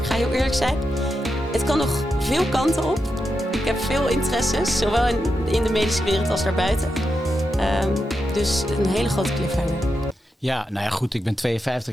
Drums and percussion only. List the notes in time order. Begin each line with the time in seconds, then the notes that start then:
0.11 snare, closed hi-hat
0.39 kick, closed hi-hat
0.54 closed hi-hat
0.68 kick, closed hi-hat
0.97 closed hi-hat
1.11 closed hi-hat
1.25 snare, closed hi-hat
1.54 closed hi-hat
1.68 closed hi-hat
1.82 closed hi-hat
2.11 kick, closed hi-hat
2.25 closed hi-hat
2.39 snare, closed hi-hat
2.68 closed hi-hat
2.82 closed hi-hat
2.97 kick, closed hi-hat
3.25 closed hi-hat
3.39 closed hi-hat
3.54 snare, closed hi-hat
3.82 closed hi-hat
3.97 closed hi-hat
4.11 closed hi-hat
4.40 closed hi-hat
4.54 closed hi-hat
4.68 snare, closed hi-hat
4.96 kick, closed hi-hat
5.11 closed hi-hat
5.25 kick, closed hi-hat
5.54 kick, closed hi-hat
5.68 closed hi-hat
5.82 snare, closed hi-hat
6.11 closed hi-hat
6.25 closed hi-hat
6.39 closed hi-hat
6.68 kick, closed hi-hat
6.82 closed hi-hat
6.96 snare, closed hi-hat
7.25 open hi-hat
7.39 closed hi-hat
7.54 kick, closed hi-hat
7.82 closed hi-hat
7.96 closed hi-hat
8.11 snare, closed hi-hat
8.39 closed hi-hat
8.54 closed hi-hat
8.68 closed hi-hat
8.97 closed hi-hat
9.11 closed hi-hat
9.25 snare, closed hi-hat
9.54 kick, closed hi-hat
9.68 closed hi-hat
9.82 kick, closed hi-hat